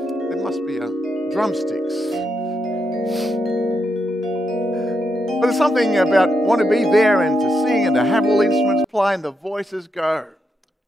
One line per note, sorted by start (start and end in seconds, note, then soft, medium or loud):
0.00 0.52 C4 soft
0.00 0.07 C#4 soft
0.00 0.20 F4 soft
0.00 0.18 G#4 medium
0.00 0.51 C5 medium
0.00 0.51 C#5 medium
0.00 0.51 D#5 medium
0.00 0.51 F5 medium
0.07 0.29 C#4 medium
0.20 0.43 F4 soft
0.20 0.76 F#4 medium
0.20 1.02 A#4 medium
0.35 0.47 C#4 soft
0.48 1.30 C#4 medium
0.62 0.84 D#4 soft
0.77 0.98 F#4 soft
0.89 1.11 D#4 soft
1.04 1.26 F#4 soft
1.04 1.30 C5 medium
1.04 1.31 D#5 medium
1.16 1.39 D#4 soft
1.31 1.45 C#4 soft
1.31 2.08 A#4 medium
1.31 2.11 C#5 medium
1.44 1.66 D#4 medium
1.57 1.79 F#4 soft
1.71 1.92 D#4 medium
1.84 2.06 F#4 soft
1.97 2.11 D#4 medium
2.12 3.68 F#3 medium
2.12 2.62 C#5 medium
2.12 2.65 F5 loud
2.24 2.45 A#3 soft
2.38 2.59 F#4 medium
2.51 2.72 A#3 soft
2.64 2.86 F#4 soft
2.64 2.90 C5 medium
2.64 2.91 D#5 medium
2.77 2.99 A#3 medium
2.92 3.05 G#3 medium
2.92 3.42 A#4 medium
2.92 3.45 C#5 medium
3.05 3.27 A#3 medium
3.19 3.40 F#4 medium
3.33 3.53 A#3 medium
3.46 3.95 F#4 medium
3.46 4.24 A#4 medium
3.57 3.71 A#3 medium
3.71 5.24 F#3 medium
3.84 4.05 B3 soft
3.96 4.18 F#4 medium
4.09 4.30 B3 medium
4.23 4.44 F#4 medium
4.23 4.48 C#5 medium
4.23 4.50 F5 medium
4.35 4.57 B3 medium
4.48 4.63 A#3 medium
4.48 5.24 B4 medium
4.48 5.28 D#5 medium
4.62 4.83 F#4 medium
4.75 4.96 B3 medium
4.87 5.09 A#4 medium
5.02 5.23 B3 medium
5.15 5.28 A#4 medium
5.28 6.83 C4 medium
5.28 5.78 D#5 medium
5.28 5.81 G5 loud
5.40 5.62 D#4 medium
5.54 5.76 A#4 medium
5.67 5.89 D#4 medium
5.80 6.02 A#4 medium
5.80 6.06 D5 medium
5.80 6.07 F5 loud
5.92 6.15 D#4 medium
6.06 6.20 D4 medium
6.06 6.57 C5 medium
6.06 6.60 D#5 loud
6.19 6.42 D#4 medium
6.32 6.54 A#4 medium
6.45 6.68 D#4 medium
6.58 6.85 G#4 medium
6.58 6.81 A#4 medium
6.58 6.86 C5 loud
6.71 6.86 D#4 medium
6.84 7.66 C4 medium
6.84 7.37 D#5 loud
6.84 7.40 G#5 loud
6.99 7.22 D#4 medium
7.12 7.35 A#4 medium
7.26 7.49 D#4 medium
7.41 7.64 A#4 medium
7.41 7.67 D#5 medium
7.41 7.69 G5 loud
7.55 7.69 D#4 medium
7.69 8.48 C4 medium
7.69 8.20 D5 medium
7.69 8.24 F5 loud
7.83 8.05 D#4 medium
7.95 8.18 G4 medium
8.08 8.31 D#4 medium
8.23 8.46 G4 medium
8.23 8.50 A#4 medium
8.23 8.51 D5 loud
8.36 8.50 D#4 medium
8.50 8.84 C4 medium
8.50 8.84 D5 loud
8.50 8.84 F5 loud
8.65 8.84 D#4 medium
8.79 8.84 G4 medium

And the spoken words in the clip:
There must be a drumsticks. But there's something about want to be there and to sing and to have all the instruments play and the voices go.